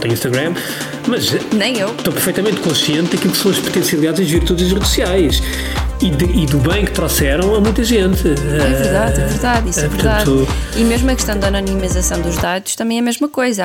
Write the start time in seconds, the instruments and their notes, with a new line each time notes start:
Already playing: analog polysynth D#3 D#4, analog synth pad C4 F4 A#4 D5, riser
0.10 synth arpeggio sound C5, kick, snare, shaker
0.22 synth arpeggio sound C4, shaker
0.33 analog polysynth C3 C4, synth arpeggio sound C5, snare, open hi-hat, shaker
0.46 synth arpeggio sound D4, mid tom, shaker
0.57 analog polysynth D3 D4, synth arpeggio sound C5, kick, snare, shaker
0.69 synth arpeggio sound D4, snare
0.81 synth arpeggio sound C4, snare, open hi-hat, shaker
0.93 synth arpeggio sound C4, snare, shaker
1.04 analog polysynth D3 D4, synth arpeggio sound C5, kick, snare, shaker
1.16 synth arpeggio sound D4, snare
1.28 synth arpeggio sound C4, snare, open hi-hat, shaker
1.40 synth arpeggio sound C4, snare, shaker
1.51 analog polysynth D3 D4, synth arpeggio sound C5, kick, snare, shaker
1.64 synth arpeggio sound D4, snare, shaker
1.75 synth arpeggio sound C4, snare, open hi-hat, shaker
1.87 synth arpeggio sound C4, snare, shaker
1.98 analog polysynth D3 D4, synth arpeggio sound C5, kick, snare, shaker
2.11 synth arpeggio sound D4, snare, shaker
2.22 synth arpeggio sound C4, snare, open hi-hat, shaker
2.34 synth arpeggio sound C4, snare, shaker
2.46 analog polysynth D3 D4, synth arpeggio sound C5, kick, snare, noise sweep, shaker
2.52 snare
2.58 synth arpeggio sound D4, snare, shaker
2.64 snare
2.69 analog polysynth D3 D4, synth arpeggio sound C5, snare, open hi-hat, shaker
2.76 snare
2.82 synth arpeggio sound D4, snare, shaker
2.87 snare
2.93 analog polysynth D3 D4, synth arpeggio sound C5, kick, snare, shaker
2.99 snare
3.05 synth arpeggio sound D4, snare, shaker
3.11 snare
3.17 analog polysynth D3 D4, synth arpeggio sound C5, snare, open hi-hat, shaker
3.23 snare
3.29 synth arpeggio sound D4, snare, mid tom, shaker
3.35 snare
3.40 analog polysynth D3 D4, synth arpeggio sound C5, kick, snare, shaker
3.46 snare
3.52 synth arpeggio sound D4, snare, open hi-hat, shaker
3.58 snare
3.64 analog polysynth D3 D4, synth arpeggio sound C5, snare, open hi-hat, mid tom, shaker
3.70 snare
3.76 synth arpeggio sound D4, snare, shaker
3.82 snare
4.35 analog synth bass C2, synth drone C3 G3, analog polysynth D#3 D#4, synth arpeggio sound C4, kick, impact, shaker
4.47 synth arpeggio sound C4, shaker
4.54 analog synth pad A#4
4.58 synth arpeggio sound C5, open hi-hat, shaker
4.71 synth arpeggio sound C4, analog synth pad D5, shaker
4.82 synth arpeggio sound C5, kick, clap, shaker
4.94 synth arpeggio sound D4, shaker
5.06 analog polysynth C3 C4, synth arpeggio sound C4, open hi-hat, shaker
5.18 synth arpeggio sound C4, shaker
5.29 synth arpeggio sound C5, kick, shaker
5.42 synth arpeggio sound C4, shaker
5.53 synth arpeggio sound C5, open hi-hat, shaker
5.65 synth arpeggio sound D4, shaker
5.77 synth arpeggio sound C4, kick, clap, shaker
5.89 synth arpeggio sound C4, shaker
6.00 analog polysynth D3 D4, synth arpeggio sound C5, open hi-hat, shaker
6.12 synth arpeggio sound C4, shaker
6.24 synth arpeggio sound C5, kick, shaker
6.36 synth arpeggio sound D4, shaker
6.47 synth arpeggio sound C4, open hi-hat, shaker
6.60 synth arpeggio sound C4, shaker
6.71 synth arpeggio sound C5, kick, clap, shaker
6.83 synth arpeggio sound C4, shaker
6.95 analog polysynth F3 F4, synth arpeggio sound C5, open hi-hat, shaker
7.07 synth arpeggio sound D4, shaker
7.18 synth arpeggio sound C4, kick, shaker
7.31 synth arpeggio sound C4, shaker
7.42 synth arpeggio sound C5, open hi-hat, mid tom, shaker
7.54 synth arpeggio sound C4, shaker
7.66 synth arpeggio sound C5, kick, clap, shaker
7.78 synth arpeggio sound D4, shaker
7.89 synth arpeggio sound C4, open hi-hat, shaker
8.01 synth arpeggio sound C4, mid tom, shaker
8.13 analog synth bass A#1, analog polysynth F3 F4, synth arpeggio sound C5, kick, shaker
8.25 synth arpeggio sound C4, shaker
8.37 synth arpeggio sound C5, open hi-hat, shaker
8.49 synth arpeggio sound D4, shaker
8.60 synth arpeggio sound C4, kick, clap, shaker
8.72 synth arpeggio sound C4, shaker
8.84 analog polysynth D3 D4, synth arpeggio sound C5, open hi-hat, shaker
8.96 synth arpeggio sound C4, shaker
9.07 synth arpeggio sound C5, kick, shaker
9.19 synth arpeggio sound D4, shaker
9.31 synth arpeggio sound C4, open hi-hat, shaker
9.43 synth arpeggio sound C4, shaker
9.54 synth arpeggio sound C5, kick, clap, shaker
9.67 synth arpeggio sound C4, shaker
9.78 analog polysynth D3 D4, synth arpeggio sound C5, open hi-hat, shaker
9.90 synth arpeggio sound D4, shaker
10.02 synth arpeggio sound C4, kick, shaker
10.14 synth arpeggio sound C4, shaker
10.25 synth arpeggio sound C5, open hi-hat, shaker
10.37 synth arpeggio sound C4, shaker
10.49 synth arpeggio sound C5, kick, clap, shaker
10.61 synth arpeggio sound D4, shaker
10.73 analog polysynth G3 G4, synth arpeggio sound C4, open hi-hat, shaker
10.85 synth arpeggio sound C4, shaker
10.96 synth arpeggio sound C5, kick, shaker
11.08 synth arpeggio sound C4, open hi-hat, shaker
11.20 synth arpeggio sound D4, clap, open hi-hat, mid tom, shaker
11.32 synth arpeggio sound D4, shaker
11.43 synth arpeggio sound C4, kick, clap, shaker
11.55 synth arpeggio sound C5, shaker
11.67 synth arpeggio sound D4, open hi-hat, shaker
11.79 synth arpeggio sound C5, mid tom, shaker
11.91 analog synth bass C2, analog polysynth D#3 D#4, synth arpeggio sound C5, kick, shaker
12.03 synth arpeggio sound D4, shaker
12.14 synth arpeggio sound C4, open hi-hat, shaker
12.26 synth arpeggio sound C4, shaker
12.38 synth arpeggio sound C5, kick, clap, shaker